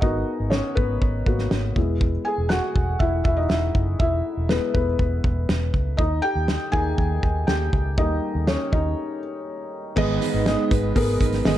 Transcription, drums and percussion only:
0.02 kick
0.52 snare
0.77 kick
1.02 kick
1.26 kick
1.39 snare
1.51 snare
1.76 kick
2.01 kick
2.50 snare
2.76 kick
3.00 kick
3.25 kick
3.50 snare
3.75 kick
4.00 kick
4.49 snare
4.75 kick
4.99 kick
5.24 kick
5.49 snare
5.74 kick
5.99 kick
6.48 snare
6.73 kick
6.98 kick
7.23 kick
7.48 snare
7.73 kick
7.98 kick
8.47 snare
8.73 kick
9.97 kick, crash
10.21 hi-hat pedal, open hi-hat
10.46 snare, hi-hat pedal, open hi-hat
10.71 kick, hi-hat pedal, open hi-hat
10.96 kick, hi-hat pedal, open hi-hat
11.20 kick, hi-hat pedal, open hi-hat
11.32 snare, open hi-hat
11.45 snare, hi-hat pedal, open hi-hat

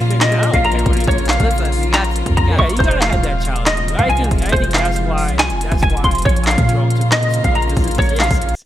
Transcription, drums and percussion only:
0.10 closed hi-hat
0.21 snare, clap, closed hi-hat
0.32 closed hi-hat
0.43 closed hi-hat
0.54 kick, closed hi-hat
0.64 closed hi-hat
0.72 closed hi-hat
0.79 closed hi-hat
0.86 kick, closed hi-hat
0.93 closed hi-hat
0.97 closed hi-hat
1.00 closed hi-hat
1.04 kick, closed hi-hat
1.11 closed hi-hat
1.18 closed hi-hat
1.25 snare, clap, closed hi-hat
1.33 closed hi-hat
1.40 kick, closed hi-hat
1.51 closed hi-hat
1.58 closed hi-hat
1.65 closed hi-hat
1.72 open hi-hat
1.83 closed hi-hat
1.94 snare, clap, closed hi-hat
2.04 closed hi-hat
2.16 closed hi-hat
2.26 kick, closed hi-hat
2.37 kick, closed hi-hat
2.59 kick
2.69 closed hi-hat
2.77 kick, closed hi-hat
2.84 closed hi-hat
2.91 closed hi-hat
3.02 snare, clap, closed hi-hat
3.13 kick, closed hi-hat
3.23 closed hi-hat
3.45 closed hi-hat
3.56 closed hi-hat
3.66 snare, clap, closed hi-hat
3.77 closed hi-hat
3.88 closed hi-hat
3.99 kick, closed hi-hat
4.10 closed hi-hat
4.17 closed hi-hat
4.24 closed hi-hat
4.31 kick, closed hi-hat
4.38 closed hi-hat
4.42 closed hi-hat
4.46 closed hi-hat
4.49 kick, closed hi-hat
4.56 closed hi-hat
4.64 closed hi-hat
4.71 snare, clap, closed hi-hat
4.78 closed hi-hat
4.85 closed hi-hat
4.96 closed hi-hat
5.18 open hi-hat
5.29 closed hi-hat
5.39 snare, clap, closed hi-hat
5.50 closed hi-hat
5.61 closed hi-hat
5.72 kick, closed hi-hat
5.83 kick, closed hi-hat
5.90 closed hi-hat
5.97 closed hi-hat
6.04 kick, closed hi-hat
6.11 closed hi-hat
6.15 closed hi-hat
6.18 closed hi-hat
6.22 kick, closed hi-hat
6.29 closed hi-hat
6.36 closed hi-hat
6.44 snare, clap, closed hi-hat
6.51 closed hi-hat
6.58 kick, closed hi-hat
6.69 closed hi-hat
6.90 closed hi-hat
7.01 closed hi-hat
7.12 snare, clap, closed hi-hat
7.23 closed hi-hat
7.34 closed hi-hat
7.44 kick, closed hi-hat
7.55 closed hi-hat
7.62 closed hi-hat
7.69 closed hi-hat
7.77 kick, closed hi-hat
7.84 closed hi-hat
7.88 closed hi-hat
7.91 closed hi-hat
7.95 kick, closed hi-hat
8.02 closed hi-hat
8.09 closed hi-hat
8.16 snare, clap, closed hi-hat
8.24 closed hi-hat
8.31 kick, closed hi-hat
8.41 closed hi-hat
8.49 closed hi-hat

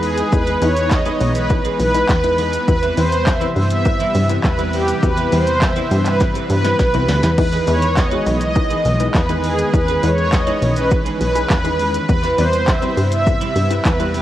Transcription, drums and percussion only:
0.03 open hi-hat, shaker
0.18 closed hi-hat, shaker
0.32 kick, shaker
0.47 closed hi-hat, shaker
0.62 open hi-hat, shaker
0.77 closed hi-hat, shaker
0.91 kick, snare, clap, shaker
1.06 closed hi-hat, shaker
1.21 open hi-hat, shaker
1.35 closed hi-hat, shaker
1.50 kick, shaker
1.65 closed hi-hat, shaker
1.80 open hi-hat, shaker
1.94 closed hi-hat, shaker
2.09 kick, snare, clap, shaker
2.24 closed hi-hat, shaker
2.38 open hi-hat, shaker
2.53 closed hi-hat, shaker
2.68 kick, shaker
2.83 closed hi-hat, shaker
2.97 open hi-hat, shaker
3.12 closed hi-hat, shaker
3.27 kick, snare, clap, shaker
3.41 closed hi-hat, shaker
3.56 open hi-hat, shaker
3.71 closed hi-hat, shaker
3.85 kick, shaker
4.00 closed hi-hat, shaker
4.15 open hi-hat, shaker
4.30 closed hi-hat, shaker
4.44 kick, snare, clap, shaker
4.59 closed hi-hat, shaker
4.73 open hi-hat, shaker
4.88 closed hi-hat, shaker
5.03 kick, shaker
5.18 closed hi-hat, shaker
5.32 open hi-hat, shaker
5.47 closed hi-hat, shaker
5.62 kick, snare, clap, shaker
5.76 closed hi-hat, shaker
5.91 open hi-hat, shaker
6.06 clap, closed hi-hat, shaker
6.20 kick, snare, shaker
6.35 closed hi-hat, shaker
6.50 open hi-hat, shaker
6.65 snare, closed hi-hat, shaker
6.79 kick, snare, shaker
6.94 closed hi-hat, shaker
7.09 snare, open hi-hat, shaker
7.23 snare, closed hi-hat, shaker
7.38 kick, crash
7.53 closed hi-hat, shaker
7.67 open hi-hat, shaker
7.82 closed hi-hat, shaker
7.97 kick, snare, clap, shaker
8.11 closed hi-hat, shaker
8.27 open hi-hat, shaker
8.41 closed hi-hat, shaker
8.56 kick, shaker
8.71 closed hi-hat, shaker
8.85 open hi-hat, shaker
9.00 closed hi-hat, shaker
9.15 kick, snare, clap, shaker
9.29 closed hi-hat, shaker
9.44 open hi-hat, shaker
9.59 closed hi-hat, shaker
9.74 kick, shaker
9.88 closed hi-hat, shaker
10.03 open hi-hat, shaker
10.18 closed hi-hat, shaker
10.32 kick, snare, clap, shaker
10.47 closed hi-hat, shaker
10.62 open hi-hat, shaker
10.76 closed hi-hat, shaker
10.91 kick, shaker
11.06 closed hi-hat, shaker
11.21 open hi-hat, shaker
11.35 closed hi-hat, shaker
11.50 kick, snare, clap, shaker
11.65 closed hi-hat, shaker
11.79 open hi-hat, shaker
11.94 closed hi-hat, shaker
12.09 kick, shaker
12.23 closed hi-hat, shaker
12.38 open hi-hat, shaker
12.53 closed hi-hat, shaker
12.68 kick, snare, clap, shaker
12.82 closed hi-hat, shaker
12.97 open hi-hat, shaker
13.12 closed hi-hat, shaker
13.26 kick, shaker
13.41 closed hi-hat, shaker
13.56 open hi-hat, shaker
13.71 closed hi-hat, shaker
13.85 kick, snare, clap, shaker
14.00 closed hi-hat, shaker
14.14 open hi-hat, shaker

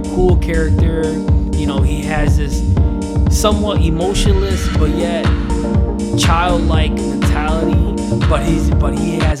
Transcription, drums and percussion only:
0.04 open hi-hat
0.29 kick
0.54 open hi-hat
0.79 kick
1.03 open hi-hat
1.28 kick
1.53 open hi-hat
1.78 kick
2.03 open hi-hat
2.27 kick
2.52 open hi-hat
2.77 kick
3.02 open hi-hat
3.16 kick
3.27 kick
3.51 open hi-hat
3.76 kick
4.01 open hi-hat
4.26 kick
4.50 open hi-hat
4.75 kick
5.00 open hi-hat
5.25 kick, clap
5.50 open hi-hat
5.74 kick
5.99 open hi-hat
6.24 kick, clap
6.49 open hi-hat
6.74 kick
6.98 open hi-hat
7.23 kick, clap
7.48 open hi-hat
7.73 kick
7.98 open hi-hat
8.22 kick, clap
8.47 open hi-hat
8.72 kick
8.97 open hi-hat
9.21 kick, clap

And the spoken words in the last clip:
cool character. You know, he has this somewhat emotionless but yet childlike mentality, but he's but he has